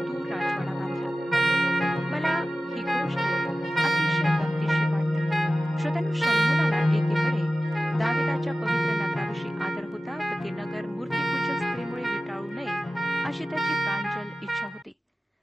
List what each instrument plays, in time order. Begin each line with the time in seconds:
Already playing: harp C#3 F3 A#3 F4, tonewheel organ F3 C#4 A#4
0.40 muted trumpet G#4
0.58 harp C#3 F3 A#3 F4
1.31 harp C#3 F3 A#3 F4, muted trumpet A#4
1.80 harp C#3 F3 A#3 F4, muted trumpet G#4
1.96 harp C#3 F3 A#3 F4
2.24 muted trumpet A#4
2.87 muted trumpet G#4
3.04 harp C#3 F3 A#3 F4
3.16 muted trumpet A#4
3.46 harp C#3 F3 A#3 F4
3.75 harp D#3 F3 A#3 F4, tonewheel organ D#4, muted trumpet A#4
4.23 harp D#3 F3 A#3 F4, muted trumpet G#4
4.39 harp D#3 F3 A#3 F4
4.69 muted trumpet A#4
5.31 muted trumpet G#4
5.47 harp D#3 F3 A#3 F4
6.22 harp D#3 F3 A#3 F4, muted trumpet A#4
6.69 harp D#3 F3 A#3 F4, muted trumpet G#4
6.82 harp D#3 F3 A#3 F4
7.15 muted trumpet A#4
7.75 muted trumpet G#4
7.92 harp D#3 F3 A#3 F4
8.05 muted trumpet A#4
8.33 harp D#3 F3 A#3 F4
8.66 harp C#3 F3 A#3 F4, muted trumpet A#4
9.13 harp C#3 F3 A#3 F4, muted trumpet G#4
9.27 harp C#3 F3 A#3 F4
9.60 muted trumpet A#4
10.19 muted trumpet G#4
10.37 harp C#3 F3 A#3 F4
11.10 harp C#3 F3 A#3 F4, muted trumpet A#4
11.59 harp C#3 F3 A#3 F4, muted trumpet G#4
11.75 harp C#3 F3 A#3 F4
12.04 muted trumpet A#4
12.66 muted trumpet G#4
12.83 harp C#3 F3 A#3 F4
12.96 muted trumpet A#4
13.25 harp C#3 F3 A#3 F4
13.56 muted trumpet A#4
14.04 muted trumpet G#4
14.48 muted trumpet A#4